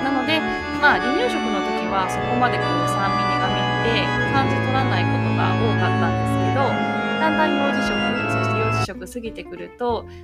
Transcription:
0.00 0.16 D4 medium
0.00 0.94 G#4 medium
0.00 0.94 G#5 loud
0.20 0.37 A3 medium
0.39 0.57 F#4 medium
0.60 0.77 D4 medium
0.79 0.97 F#4 medium
0.99 1.17 D4 medium
0.99 1.77 F#4 medium
0.99 1.76 D5 medium
0.99 1.77 F#5 loud
1.20 1.37 A3 medium
1.41 1.57 D4 medium
1.61 1.77 A3 medium
1.80 4.15 B1 medium
1.80 4.15 B2 medium
2.00 2.17 G#4 medium
2.21 2.37 A4 medium
2.40 2.57 G#4 medium
2.60 2.77 D4 medium
2.60 3.37 D5 medium
2.60 3.36 B5 medium
2.60 3.37 D6 loud
2.81 2.97 G#3 medium
2.99 3.16 G#4 medium
3.19 3.37 D4 medium
3.39 3.56 G#3 medium
3.39 4.16 B4 medium
3.39 4.16 G#5 medium
3.39 4.16 B5 loud
3.59 3.76 G#4 medium
3.80 3.97 D4 medium
3.99 4.15 G#4 medium
4.19 6.51 A1 medium
4.19 6.51 A2 medium
4.19 4.56 G#4 loud
4.19 5.73 C#5 loud
4.19 5.72 G#5 loud
4.38 4.55 F#4 medium
4.58 4.75 G#4 medium
4.78 4.95 F#4 medium
4.98 5.15 C#4 medium
5.17 5.34 A3 medium
5.36 5.54 F#4 medium
5.57 5.74 C#4 medium
5.77 5.94 A3 medium
5.77 5.94 F#4 medium
5.77 6.53 C#5 medium
5.77 6.53 F#5 medium
5.96 6.13 F#4 medium
6.17 6.34 C#4 medium
6.38 6.53 F#4 medium
6.57 8.10 G#1 medium
6.57 8.10 G#2 medium
6.57 6.75 G#4 medium
6.57 7.71 F5 medium
6.57 7.71 G#5 loud
6.76 6.93 G#4 medium
6.96 7.12 A#4 medium
7.15 7.32 G#4 medium
7.35 7.52 F4 medium
7.55 7.72 B3 medium
7.75 7.92 G#4 medium
7.75 8.08 F5 medium
7.75 8.08 F6 loud
7.95 8.11 B3 medium
8.14 8.86 A1 medium
8.14 8.86 A2 medium
8.14 8.86 E5 medium
8.14 8.86 E6 loud
8.34 8.51 F#4 medium
8.54 8.70 G#4 medium
8.74 8.86 F#4 medium

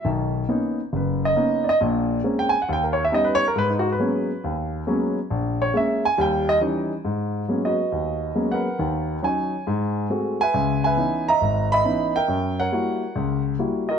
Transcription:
0.05 0.43 B1 medium
0.05 0.43 D#3 medium
0.49 0.79 A#3 medium
0.49 0.79 B3 medium
0.49 0.79 C#4 medium
0.49 0.80 D#4 medium
0.93 1.31 F#1 medium
0.93 1.23 B4 medium
1.25 1.64 D#5 medium
1.36 1.67 A#3 medium
1.36 1.67 B3 soft
1.36 1.67 C#4 soft
1.36 1.67 D#4 medium
1.64 1.66 D5 medium
1.69 1.77 D#5 loud
1.81 2.19 A#1 medium
1.81 2.19 A#2 medium
2.24 2.54 G#3 medium
2.24 2.55 A#3 medium
2.24 2.55 C4 soft
2.24 2.55 C#4 medium
2.39 2.53 G5 medium
2.49 2.58 G#5 loud
2.62 2.68 F#5 medium
2.69 3.06 D#2 medium
2.69 2.84 G5 medium
2.84 2.97 A#4 medium
2.93 3.02 C#5 medium
3.05 3.12 E5 medium
3.12 3.42 G3 medium
3.12 3.43 B3 medium
3.12 3.43 C#4 medium
3.12 3.43 D#4 medium
3.12 3.27 D#5 loud
3.25 3.39 B4 medium
3.35 3.45 C#5 loud
3.48 3.55 A#4 medium
3.56 3.94 G#2 medium
3.56 3.71 B4 loud
3.70 3.84 D#4 medium
3.79 3.89 F#4 medium
3.92 4.54 B4 medium
3.99 4.30 F#3 medium
3.99 4.30 G#3 medium
3.99 4.30 A#3 medium
3.99 4.30 B3 soft
3.99 4.30 C#4 medium
4.44 4.81 D#2 medium
4.87 5.17 F#3 medium
4.87 5.18 G#3 medium
4.87 5.18 A#3 medium
4.87 5.18 B3 medium
4.87 5.18 C#4 medium
5.30 5.68 A#1 medium
5.62 5.75 C#5 medium
5.74 6.04 G#3 medium
5.74 6.05 A#3 medium
5.74 6.05 C#4 medium
5.74 6.04 E5 medium
6.05 6.19 G#5 loud
6.18 6.56 D#2 medium
6.18 6.56 G3 medium
6.18 6.48 G5 loud
6.49 6.57 D#5 loud
6.61 6.92 E3 medium
6.61 6.92 G3 medium
6.61 6.92 C#4 medium
6.61 6.92 D#4 medium
7.05 7.43 G#2 medium
7.48 7.79 F#3 medium
7.48 7.79 G#3 soft
7.48 7.79 A#3 soft
7.48 7.79 B3 soft
7.48 7.79 C#4 medium
7.65 8.48 F#4 medium
7.65 8.48 B4 medium
7.65 8.54 D#5 medium
7.92 8.30 D#2 medium
8.35 8.66 F#3 soft
8.35 8.66 G#3 soft
8.35 8.66 A#3 soft
8.35 8.66 B3 soft
8.35 8.66 C#4 medium
8.52 8.80 A#4 medium
8.52 9.21 B4 medium
8.52 9.20 F#5 medium
8.79 9.17 D#2 medium
8.79 9.17 D#3 medium
9.22 9.53 F#3 medium
9.22 9.53 C#4 soft
9.22 9.54 D#4 medium
9.22 9.65 C#5 medium
9.22 10.36 G#5 medium
9.67 10.05 G#2 medium
10.10 10.41 G#3 soft
10.10 10.41 A3 medium
10.10 10.41 C4 soft
10.10 10.41 F#4 medium
10.41 10.85 B4 medium
10.41 10.84 E5 medium
10.41 10.83 G#5 loud
10.54 10.92 C#2 medium
10.84 11.68 B4 medium
10.84 11.28 E5 medium
10.84 11.28 G#5 medium
10.97 11.28 E3 medium
10.97 11.28 B3 medium
10.97 11.28 C#4 soft
10.97 11.28 D#4 medium
11.28 11.72 D#5 medium
11.28 11.72 E5 medium
11.28 11.68 A#5 loud
11.41 11.79 G#1 medium
11.72 12.26 D#5 medium
11.72 12.15 E5 medium
11.72 12.12 B5 loud
11.84 12.15 E3 medium
11.84 12.15 B3 soft
11.84 12.15 C#4 soft
11.84 12.15 D#4 medium
12.16 12.59 A#4 medium
12.16 12.98 E5 medium
12.16 12.59 G5 loud
12.28 12.66 F#2 medium
12.60 13.42 A#4 medium
12.60 13.42 C#5 medium
12.60 13.41 F#5 loud
12.72 13.02 G3 soft
12.72 13.02 A#3 soft
12.72 13.02 E4 soft
12.72 13.03 F#4 medium
13.16 13.53 C#2 medium
13.59 13.89 G3 medium
13.59 13.89 A#3 soft
13.59 13.89 E4 soft
13.59 13.90 F#4 medium
13.89 13.98 F#4 medium
13.89 13.98 A#4 medium
13.89 13.98 D#5 medium

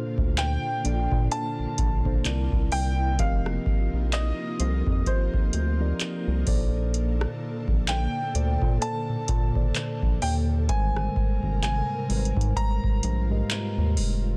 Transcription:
0.00 0.67 A#2 loud
0.00 2.23 D3 medium
0.00 0.68 A#3 medium
0.00 14.37 A#3 medium
0.00 0.68 D4 medium
0.00 2.23 F4 medium
0.00 0.68 A4 medium
0.00 0.68 C5 loud
0.18 0.57 D2 medium
0.18 kick medium
0.38 1.35 G5 loud
0.38 clap loud
0.38 closed hi-hat medium
0.84 1.08 A#1 loud
0.84 1.86 A#2 medium
0.84 1.86 A#3 medium
0.84 1.86 D4 medium
0.84 1.86 A4 medium
0.84 1.87 D5 medium
0.84 closed hi-hat medium
1.12 1.28 A#2 medium
1.12 kick loud
1.31 2.77 A5 loud
1.31 closed hi-hat medium
1.59 1.67 A#1 soft
1.78 2.18 A#1 medium
1.78 kick loud
1.78 closed hi-hat medium
2.05 2.25 A#2 medium
2.05 2.25 A#3 medium
2.05 2.25 D4 medium
2.05 2.26 A4 medium
2.05 2.26 C5 medium
2.05 kick loud
2.24 2.48 C2 loud
2.24 3.07 C3 medium
2.24 3.18 C3 medium
2.24 3.08 C4 medium
2.24 3.08 E4 medium
2.24 3.18 E4 medium
2.24 3.08 A#4 medium
2.24 3.08 D5 medium
2.24 clap loud
2.24 closed hi-hat medium
2.52 2.69 C2 medium
2.52 kick medium
2.72 3.20 C2 medium
2.72 3.21 G5 loud
2.72 open hi-hat medium
3.18 3.58 F1 loud
3.18 4.42 F3 medium
3.18 4.43 C4 medium
3.18 6.44 D#4 medium
3.18 6.44 F4 medium
3.18 4.43 G4 medium
3.18 4.43 A#4 medium
3.18 4.43 D#5 medium
3.18 4.16 F5 loud
3.18 kick loud
3.18 closed hi-hat medium
3.46 cross-stick medium
3.66 kick loud
3.93 4.32 A#1 medium
4.13 5.10 D#5 medium
4.13 clap loud
4.13 closed hi-hat medium
4.59 4.82 C2 medium
4.59 5.61 F3 medium
4.59 5.61 C4 medium
4.59 5.61 G4 medium
4.59 4.67 A4 medium
4.59 6.36 C5 medium
4.59 5.62 D#5 medium
4.59 closed hi-hat medium
4.67 5.65 A#4 medium
4.87 5.03 F2 loud
4.87 kick loud
4.92 6.63 D#5 medium
5.06 6.43 C5 medium
5.06 kick loud
5.06 closed hi-hat medium
5.34 5.42 D2 soft
5.34 kick loud
5.53 5.93 D2 medium
5.53 closed hi-hat medium
5.80 6.47 F3 medium
5.80 6.47 C4 medium
5.80 6.47 G4 medium
5.80 6.47 A#4 medium
5.80 6.47 D5 medium
6.00 clap loud
6.00 closed hi-hat medium
6.27 6.44 C2 medium
6.46 7.26 A#1 loud
6.46 8.11 A#2 loud
6.46 10.65 D3 medium
6.46 8.11 A#3 medium
6.46 10.65 A4 loud
6.46 8.11 A4 medium
6.46 8.11 C5 medium
6.46 8.12 D5 loud
6.46 kick loud
6.46 open hi-hat medium
6.94 closed hi-hat medium
7.21 cross-stick loud
7.68 8.07 A#1 medium
7.68 kick medium
7.88 8.78 G5 medium
7.88 clap loud
7.88 closed hi-hat medium
8.34 8.58 D2 medium
8.34 9.36 A#2 medium
8.34 9.36 A#3 medium
8.34 9.36 A4 medium
8.34 9.36 C5 medium
8.34 9.37 D5 medium
8.34 closed hi-hat medium
8.62 8.78 A#2 loud
8.62 kick loud
8.81 10.58 A4 medium
8.81 10.27 A5 loud
8.81 closed hi-hat medium
9.09 9.17 A#2 soft
9.28 9.68 A#2 medium
9.28 kick loud
9.28 closed hi-hat medium
9.55 10.54 A#2 medium
9.55 10.55 A#3 medium
9.55 10.55 A4 medium
9.55 10.55 C5 medium
9.55 10.55 D5 medium
9.55 kick loud
9.75 clap loud
9.75 closed hi-hat medium
10.02 10.19 A#1 medium
10.02 kick medium
10.22 10.71 D#2 medium
10.22 10.33 G5 medium
10.22 open hi-hat medium
10.68 11.08 G#1 loud
10.68 11.92 G#2 medium
10.68 14.37 C3 medium
10.68 11.93 G3 medium
10.68 11.93 G#3 medium
10.68 12.55 A#4 medium
10.68 11.93 A#4 medium
10.68 11.93 C5 medium
10.68 11.61 G#5 loud
10.68 kick loud
10.68 closed hi-hat medium
10.96 cross-stick medium
11.16 kick loud
11.43 11.82 G#1 medium
11.43 kick medium
11.63 12.59 G#5 loud
11.63 clap loud
11.63 closed hi-hat medium
12.08 12.33 G#1 medium
12.08 13.11 G#2 medium
12.08 13.11 G3 medium
12.08 13.11 G#3 medium
12.08 13.11 A#4 medium
12.08 12.18 B4 medium
12.08 closed hi-hat medium
12.08 open hi-hat medium
12.17 13.15 C5 medium
12.25 closed hi-hat medium
12.37 12.53 G#2 medium
12.37 kick loud
12.41 closed hi-hat medium
12.56 14.37 F4 medium
12.56 14.33 C5 medium
12.56 13.93 A#5 loud
12.56 kick loud
12.56 closed hi-hat medium
12.84 12.92 A#1 soft
12.84 kick loud
13.03 13.43 A#1 loud
13.03 closed hi-hat medium
13.30 14.30 G#2 medium
13.30 14.30 G#3 medium
13.30 14.30 G4 medium
13.30 14.30 A#4 medium
13.30 14.30 D#5 medium
13.50 clap loud
13.50 closed hi-hat medium
13.78 13.99 D#2 medium
13.97 14.37 F1 medium
13.97 open hi-hat medium

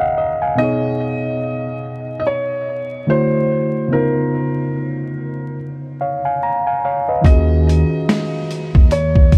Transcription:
0.00 0.52 C#3 medium
0.00 0.53 C#4 medium
0.00 0.54 F#4 medium
0.00 0.55 G#4 medium
0.00 0.56 A#4 medium
0.00 0.18 D#5 medium
0.00 0.43 F5 medium
0.00 0.59 F#5 medium
0.00 0.42 G#5 medium
0.00 0.59 A#5 medium
0.18 0.56 D#5 medium
0.42 0.81 F5 medium
0.42 0.80 G#5 medium
0.55 3.02 B2 medium
0.55 3.04 B3 medium
0.55 2.15 D#5 loud
0.60 3.05 D#4 medium
0.60 3.06 G#4 medium
0.64 3.07 C#5 medium
2.20 2.25 D#5 medium
2.27 3.11 C#5 medium
3.07 3.91 D3 medium
3.07 3.91 A3 medium
3.07 3.92 E4 medium
3.07 3.92 F#4 medium
3.07 3.94 C5 medium
3.11 3.93 C5 medium
3.88 7.19 C#3 medium
3.88 7.20 B3 medium
3.92 7.21 D#4 medium
3.92 7.22 F4 medium
3.92 5.54 A#4 medium
3.97 5.98 A#4 medium
6.01 6.23 C#5 medium
6.01 6.23 F5 medium
6.25 6.41 F5 medium
6.25 6.41 G#5 medium
6.43 6.64 A#5 medium
6.67 6.83 F5 medium
6.67 6.83 G#5 medium
6.85 7.06 C#5 medium
6.85 7.06 F5 medium
7.08 7.47 B4 medium
7.08 7.47 D#5 medium
7.22 7.81 D#2 medium
7.22 9.38 D#3 medium
7.22 9.38 C#4 medium
7.22 8.88 D#5 loud
7.22 kick loud
7.26 9.38 F4 medium
7.26 9.38 F#4 medium
7.26 closed hi-hat medium
7.30 9.38 G#4 medium
7.69 closed hi-hat medium
8.09 snare loud
8.09 closed hi-hat medium
8.51 closed hi-hat medium
8.75 9.38 D#2 medium
8.75 kick loud
8.91 9.38 C#5 medium
8.91 closed hi-hat medium
9.16 kick medium
9.32 kick medium
9.32 closed hi-hat medium

